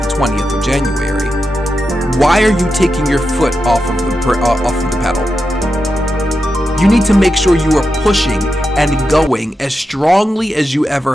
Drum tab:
HH |xxxxxxxxxxxxxxxx|xxxxxxxxxxxxxxxx|xxxxxxxxxxxxxxxx|xxxxxxxxxxxxxxxx|

HH |xxxxxxxxxxxxxxxx|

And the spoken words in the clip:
the 20th of January, why are you taking your foot off of the uh, off of the pedal? You need to make sure you are pushing and going as strongly as you ever